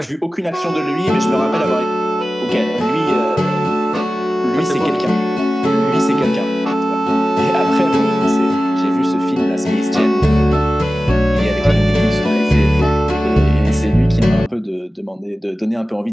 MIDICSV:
0, 0, Header, 1, 4, 480
1, 0, Start_track
1, 0, Key_signature, 2, "major"
1, 0, Tempo, 572519
1, 894, Time_signature, 4, 2, 24, 8
1, 12123, End_track
2, 0, Start_track
2, 0, Title_t, "Harmonica"
2, 0, Program_c, 0, 22
2, 448, Note_on_c, 0, 66, 66
2, 879, Note_off_c, 0, 66, 0
2, 921, Note_on_c, 0, 69, 82
2, 1244, Note_off_c, 0, 69, 0
2, 1281, Note_on_c, 0, 62, 53
2, 1281, Note_on_c, 0, 66, 53
2, 1281, Note_on_c, 0, 69, 76
2, 1333, Note_off_c, 0, 66, 0
2, 1347, Note_off_c, 0, 62, 0
2, 1873, Note_on_c, 0, 71, 85
2, 1886, Note_off_c, 0, 69, 0
2, 2344, Note_off_c, 0, 71, 0
2, 2351, Note_on_c, 0, 69, 80
2, 2791, Note_off_c, 0, 69, 0
2, 2824, Note_on_c, 0, 69, 73
2, 3267, Note_off_c, 0, 69, 0
2, 3300, Note_on_c, 0, 59, 49
2, 3300, Note_on_c, 0, 62, 49
2, 3300, Note_on_c, 0, 66, 70
2, 3358, Note_off_c, 0, 59, 0
2, 3364, Note_off_c, 0, 62, 0
2, 4225, Note_off_c, 0, 66, 0
2, 4256, Note_on_c, 0, 66, 71
2, 4746, Note_on_c, 0, 69, 82
2, 4759, Note_off_c, 0, 66, 0
2, 5096, Note_off_c, 0, 69, 0
2, 5101, Note_on_c, 0, 69, 66
2, 5225, Note_on_c, 0, 71, 73
2, 5238, Note_off_c, 0, 69, 0
2, 5575, Note_off_c, 0, 71, 0
2, 5580, Note_on_c, 0, 62, 60
2, 5580, Note_on_c, 0, 66, 60
2, 5580, Note_on_c, 0, 69, 85
2, 5630, Note_off_c, 0, 66, 0
2, 5634, Note_off_c, 0, 62, 0
2, 8063, Note_off_c, 0, 69, 0
2, 8345, Note_on_c, 0, 59, 54
2, 8345, Note_on_c, 0, 62, 54
2, 8345, Note_on_c, 0, 66, 77
2, 8397, Note_off_c, 0, 59, 0
2, 8406, Note_off_c, 0, 62, 0
2, 8835, Note_on_c, 0, 69, 72
2, 8848, Note_off_c, 0, 66, 0
2, 9076, Note_on_c, 0, 71, 81
2, 9088, Note_off_c, 0, 69, 0
2, 9305, Note_on_c, 0, 73, 92
2, 9318, Note_off_c, 0, 71, 0
2, 9548, Note_on_c, 0, 74, 98
2, 9560, Note_off_c, 0, 73, 0
2, 9780, Note_off_c, 0, 74, 0
2, 9802, Note_on_c, 0, 74, 106
2, 10281, Note_on_c, 0, 71, 92
2, 10294, Note_off_c, 0, 74, 0
2, 10741, Note_off_c, 0, 71, 0
2, 10746, Note_on_c, 0, 69, 69
2, 10982, Note_on_c, 0, 66, 64
2, 10995, Note_off_c, 0, 69, 0
2, 11455, Note_off_c, 0, 66, 0
2, 12123, End_track
3, 0, Start_track
3, 0, Title_t, "Steel-string acoustic guitar"
3, 0, Program_c, 1, 25
3, 894, Note_on_c, 1, 50, 53
3, 901, Note_on_c, 1, 57, 58
3, 902, Note_on_c, 1, 54, 60
3, 912, Note_on_c, 1, 62, 60
3, 914, Note_on_c, 1, 66, 66
3, 1127, Note_off_c, 1, 66, 0
3, 1134, Note_off_c, 1, 50, 0
3, 1137, Note_on_c, 1, 66, 39
3, 1138, Note_off_c, 1, 54, 0
3, 1138, Note_off_c, 1, 57, 0
3, 1143, Note_off_c, 1, 62, 0
3, 1153, Note_on_c, 1, 62, 37
3, 1161, Note_on_c, 1, 57, 33
3, 1375, Note_on_c, 1, 54, 45
3, 1376, Note_off_c, 1, 66, 0
3, 1379, Note_off_c, 1, 57, 0
3, 1384, Note_off_c, 1, 62, 0
3, 1389, Note_on_c, 1, 57, 44
3, 1394, Note_on_c, 1, 62, 43
3, 1402, Note_on_c, 1, 66, 50
3, 2084, Note_off_c, 1, 66, 0
3, 2087, Note_on_c, 1, 66, 40
3, 2092, Note_off_c, 1, 62, 0
3, 2102, Note_on_c, 1, 62, 40
3, 2113, Note_off_c, 1, 57, 0
3, 2117, Note_on_c, 1, 57, 34
3, 2328, Note_off_c, 1, 54, 0
3, 2331, Note_off_c, 1, 66, 0
3, 2332, Note_on_c, 1, 54, 43
3, 2333, Note_off_c, 1, 57, 0
3, 2339, Note_off_c, 1, 62, 0
3, 2343, Note_on_c, 1, 57, 48
3, 2348, Note_on_c, 1, 62, 47
3, 2358, Note_on_c, 1, 66, 52
3, 2564, Note_off_c, 1, 66, 0
3, 2574, Note_off_c, 1, 54, 0
3, 2574, Note_on_c, 1, 66, 42
3, 2578, Note_off_c, 1, 62, 0
3, 2579, Note_off_c, 1, 57, 0
3, 2589, Note_on_c, 1, 62, 38
3, 2597, Note_on_c, 1, 57, 31
3, 2815, Note_off_c, 1, 66, 0
3, 2822, Note_off_c, 1, 62, 0
3, 2824, Note_off_c, 1, 57, 0
3, 2825, Note_on_c, 1, 50, 55
3, 2827, Note_on_c, 1, 54, 66
3, 2834, Note_on_c, 1, 57, 67
3, 2839, Note_on_c, 1, 62, 65
3, 2843, Note_on_c, 1, 66, 71
3, 3048, Note_off_c, 1, 66, 0
3, 3058, Note_on_c, 1, 66, 41
3, 3061, Note_off_c, 1, 50, 0
3, 3061, Note_off_c, 1, 54, 0
3, 3063, Note_off_c, 1, 62, 0
3, 3065, Note_off_c, 1, 57, 0
3, 3073, Note_on_c, 1, 62, 39
3, 3082, Note_on_c, 1, 57, 32
3, 3296, Note_on_c, 1, 54, 39
3, 3297, Note_off_c, 1, 66, 0
3, 3302, Note_off_c, 1, 57, 0
3, 3305, Note_off_c, 1, 62, 0
3, 3312, Note_on_c, 1, 57, 45
3, 3316, Note_on_c, 1, 62, 51
3, 3325, Note_on_c, 1, 66, 46
3, 4007, Note_off_c, 1, 66, 0
3, 4011, Note_on_c, 1, 66, 53
3, 4018, Note_off_c, 1, 62, 0
3, 4028, Note_on_c, 1, 62, 45
3, 4034, Note_off_c, 1, 57, 0
3, 4038, Note_on_c, 1, 57, 39
3, 4241, Note_off_c, 1, 54, 0
3, 4244, Note_on_c, 1, 54, 53
3, 4248, Note_off_c, 1, 57, 0
3, 4254, Note_off_c, 1, 66, 0
3, 4255, Note_off_c, 1, 62, 0
3, 4258, Note_on_c, 1, 57, 54
3, 4265, Note_on_c, 1, 62, 54
3, 4270, Note_on_c, 1, 66, 49
3, 4489, Note_off_c, 1, 66, 0
3, 4490, Note_off_c, 1, 54, 0
3, 4497, Note_off_c, 1, 57, 0
3, 4499, Note_on_c, 1, 66, 42
3, 4501, Note_off_c, 1, 62, 0
3, 4510, Note_on_c, 1, 61, 44
3, 4521, Note_on_c, 1, 57, 36
3, 4719, Note_off_c, 1, 57, 0
3, 4722, Note_on_c, 1, 49, 57
3, 4726, Note_on_c, 1, 54, 57
3, 4727, Note_off_c, 1, 66, 0
3, 4729, Note_off_c, 1, 61, 0
3, 4729, Note_on_c, 1, 57, 64
3, 4737, Note_on_c, 1, 66, 64
3, 4739, Note_on_c, 1, 61, 67
3, 4954, Note_off_c, 1, 66, 0
3, 4964, Note_on_c, 1, 66, 40
3, 4967, Note_off_c, 1, 61, 0
3, 4969, Note_off_c, 1, 49, 0
3, 4971, Note_off_c, 1, 54, 0
3, 4973, Note_off_c, 1, 57, 0
3, 4977, Note_on_c, 1, 61, 35
3, 4991, Note_on_c, 1, 57, 36
3, 5210, Note_off_c, 1, 66, 0
3, 5215, Note_off_c, 1, 57, 0
3, 5216, Note_on_c, 1, 54, 45
3, 5217, Note_off_c, 1, 61, 0
3, 5225, Note_on_c, 1, 57, 50
3, 5234, Note_on_c, 1, 61, 46
3, 5237, Note_on_c, 1, 66, 49
3, 5919, Note_off_c, 1, 66, 0
3, 5922, Note_on_c, 1, 66, 47
3, 5929, Note_off_c, 1, 61, 0
3, 5939, Note_on_c, 1, 61, 42
3, 5950, Note_off_c, 1, 57, 0
3, 5954, Note_on_c, 1, 57, 35
3, 6169, Note_off_c, 1, 66, 0
3, 6170, Note_off_c, 1, 57, 0
3, 6172, Note_off_c, 1, 54, 0
3, 6175, Note_on_c, 1, 54, 56
3, 6178, Note_off_c, 1, 61, 0
3, 6180, Note_on_c, 1, 57, 60
3, 6188, Note_on_c, 1, 61, 66
3, 6196, Note_on_c, 1, 66, 64
3, 6402, Note_off_c, 1, 66, 0
3, 6412, Note_on_c, 1, 66, 47
3, 6416, Note_off_c, 1, 54, 0
3, 6417, Note_off_c, 1, 61, 0
3, 6418, Note_off_c, 1, 57, 0
3, 6427, Note_on_c, 1, 61, 44
3, 6434, Note_on_c, 1, 57, 45
3, 6645, Note_off_c, 1, 57, 0
3, 6645, Note_on_c, 1, 49, 73
3, 6650, Note_off_c, 1, 66, 0
3, 6652, Note_off_c, 1, 61, 0
3, 6653, Note_on_c, 1, 54, 70
3, 6656, Note_on_c, 1, 57, 78
3, 6660, Note_on_c, 1, 66, 78
3, 6662, Note_on_c, 1, 61, 72
3, 6873, Note_off_c, 1, 66, 0
3, 6883, Note_on_c, 1, 66, 52
3, 6891, Note_off_c, 1, 49, 0
3, 6891, Note_off_c, 1, 61, 0
3, 6895, Note_off_c, 1, 54, 0
3, 6896, Note_off_c, 1, 57, 0
3, 6901, Note_on_c, 1, 61, 49
3, 6911, Note_on_c, 1, 57, 44
3, 7126, Note_on_c, 1, 54, 51
3, 7129, Note_off_c, 1, 66, 0
3, 7132, Note_off_c, 1, 57, 0
3, 7138, Note_off_c, 1, 61, 0
3, 7142, Note_on_c, 1, 57, 52
3, 7151, Note_on_c, 1, 61, 61
3, 7159, Note_on_c, 1, 66, 50
3, 7845, Note_off_c, 1, 66, 0
3, 7849, Note_on_c, 1, 66, 49
3, 7859, Note_off_c, 1, 61, 0
3, 7869, Note_on_c, 1, 61, 41
3, 7874, Note_off_c, 1, 57, 0
3, 7877, Note_on_c, 1, 57, 43
3, 8088, Note_off_c, 1, 54, 0
3, 8091, Note_off_c, 1, 57, 0
3, 8091, Note_on_c, 1, 54, 54
3, 8092, Note_off_c, 1, 66, 0
3, 8100, Note_off_c, 1, 61, 0
3, 8101, Note_on_c, 1, 57, 62
3, 8110, Note_on_c, 1, 61, 61
3, 8116, Note_on_c, 1, 66, 60
3, 8324, Note_off_c, 1, 66, 0
3, 8333, Note_off_c, 1, 54, 0
3, 8334, Note_on_c, 1, 66, 48
3, 8338, Note_off_c, 1, 57, 0
3, 8340, Note_off_c, 1, 61, 0
3, 8350, Note_on_c, 1, 61, 49
3, 8360, Note_on_c, 1, 57, 48
3, 8573, Note_on_c, 1, 50, 68
3, 8574, Note_off_c, 1, 66, 0
3, 8576, Note_off_c, 1, 57, 0
3, 8578, Note_on_c, 1, 54, 73
3, 8580, Note_off_c, 1, 61, 0
3, 8583, Note_on_c, 1, 62, 68
3, 8586, Note_on_c, 1, 57, 67
3, 8590, Note_on_c, 1, 66, 70
3, 8805, Note_off_c, 1, 66, 0
3, 8814, Note_off_c, 1, 50, 0
3, 8815, Note_on_c, 1, 66, 45
3, 8816, Note_off_c, 1, 54, 0
3, 8817, Note_off_c, 1, 62, 0
3, 8820, Note_off_c, 1, 57, 0
3, 8827, Note_on_c, 1, 62, 43
3, 8841, Note_on_c, 1, 57, 36
3, 9044, Note_off_c, 1, 57, 0
3, 9051, Note_on_c, 1, 50, 57
3, 9053, Note_off_c, 1, 62, 0
3, 9053, Note_on_c, 1, 54, 62
3, 9054, Note_on_c, 1, 57, 62
3, 9055, Note_off_c, 1, 66, 0
3, 9063, Note_on_c, 1, 66, 66
3, 9064, Note_on_c, 1, 62, 59
3, 9278, Note_off_c, 1, 66, 0
3, 9288, Note_on_c, 1, 66, 45
3, 9292, Note_off_c, 1, 50, 0
3, 9293, Note_off_c, 1, 54, 0
3, 9293, Note_off_c, 1, 62, 0
3, 9294, Note_off_c, 1, 57, 0
3, 9303, Note_on_c, 1, 62, 41
3, 9312, Note_on_c, 1, 57, 35
3, 9527, Note_on_c, 1, 54, 51
3, 9529, Note_off_c, 1, 57, 0
3, 9530, Note_off_c, 1, 66, 0
3, 9535, Note_off_c, 1, 62, 0
3, 9539, Note_on_c, 1, 57, 52
3, 9545, Note_on_c, 1, 62, 50
3, 9555, Note_on_c, 1, 66, 51
3, 10010, Note_on_c, 1, 50, 63
3, 10014, Note_off_c, 1, 57, 0
3, 10015, Note_off_c, 1, 62, 0
3, 10016, Note_off_c, 1, 54, 0
3, 10018, Note_on_c, 1, 57, 64
3, 10020, Note_on_c, 1, 54, 64
3, 10021, Note_off_c, 1, 66, 0
3, 10024, Note_on_c, 1, 66, 72
3, 10025, Note_on_c, 1, 62, 70
3, 10241, Note_off_c, 1, 66, 0
3, 10251, Note_off_c, 1, 50, 0
3, 10251, Note_on_c, 1, 66, 47
3, 10255, Note_off_c, 1, 57, 0
3, 10255, Note_off_c, 1, 62, 0
3, 10256, Note_off_c, 1, 54, 0
3, 10265, Note_on_c, 1, 62, 41
3, 10274, Note_on_c, 1, 57, 42
3, 10483, Note_on_c, 1, 50, 59
3, 10484, Note_off_c, 1, 57, 0
3, 10487, Note_off_c, 1, 66, 0
3, 10489, Note_off_c, 1, 62, 0
3, 10489, Note_on_c, 1, 54, 70
3, 10494, Note_on_c, 1, 57, 71
3, 10497, Note_on_c, 1, 66, 63
3, 10499, Note_on_c, 1, 62, 66
3, 10714, Note_off_c, 1, 66, 0
3, 10724, Note_on_c, 1, 66, 43
3, 10727, Note_off_c, 1, 50, 0
3, 10730, Note_off_c, 1, 54, 0
3, 10731, Note_off_c, 1, 62, 0
3, 10732, Note_off_c, 1, 57, 0
3, 10741, Note_on_c, 1, 62, 43
3, 10751, Note_on_c, 1, 57, 40
3, 10967, Note_off_c, 1, 66, 0
3, 10967, Note_on_c, 1, 50, 62
3, 10969, Note_off_c, 1, 57, 0
3, 10971, Note_off_c, 1, 62, 0
3, 10971, Note_on_c, 1, 54, 58
3, 10979, Note_on_c, 1, 57, 62
3, 10981, Note_on_c, 1, 62, 69
3, 10982, Note_on_c, 1, 66, 63
3, 11193, Note_off_c, 1, 66, 0
3, 11203, Note_on_c, 1, 66, 46
3, 11208, Note_off_c, 1, 50, 0
3, 11210, Note_off_c, 1, 54, 0
3, 11211, Note_off_c, 1, 62, 0
3, 11214, Note_off_c, 1, 57, 0
3, 11221, Note_on_c, 1, 62, 41
3, 11230, Note_on_c, 1, 57, 37
3, 11444, Note_on_c, 1, 54, 50
3, 11446, Note_off_c, 1, 66, 0
3, 11447, Note_off_c, 1, 57, 0
3, 11452, Note_off_c, 1, 62, 0
3, 11457, Note_on_c, 1, 57, 51
3, 11462, Note_on_c, 1, 62, 50
3, 11468, Note_on_c, 1, 66, 55
3, 11919, Note_on_c, 1, 50, 75
3, 11920, Note_off_c, 1, 54, 0
3, 11922, Note_off_c, 1, 57, 0
3, 11922, Note_off_c, 1, 62, 0
3, 11923, Note_on_c, 1, 54, 74
3, 11926, Note_on_c, 1, 57, 78
3, 11930, Note_off_c, 1, 66, 0
3, 11932, Note_on_c, 1, 62, 79
3, 11933, Note_on_c, 1, 66, 88
3, 12123, Note_off_c, 1, 50, 0
3, 12123, Note_off_c, 1, 54, 0
3, 12123, Note_off_c, 1, 57, 0
3, 12123, Note_off_c, 1, 62, 0
3, 12123, Note_off_c, 1, 66, 0
3, 12123, End_track
4, 0, Start_track
4, 0, Title_t, "Fingered electric bass"
4, 0, Program_c, 2, 33
4, 8570, Note_on_c, 2, 38, 79
4, 9258, Note_off_c, 2, 38, 0
4, 9286, Note_on_c, 2, 35, 67
4, 9736, Note_off_c, 2, 35, 0
4, 9766, Note_on_c, 2, 33, 68
4, 10215, Note_off_c, 2, 33, 0
4, 10487, Note_on_c, 2, 38, 83
4, 11174, Note_off_c, 2, 38, 0
4, 11203, Note_on_c, 2, 38, 69
4, 11652, Note_off_c, 2, 38, 0
4, 11679, Note_on_c, 2, 33, 78
4, 12123, Note_off_c, 2, 33, 0
4, 12123, End_track
0, 0, End_of_file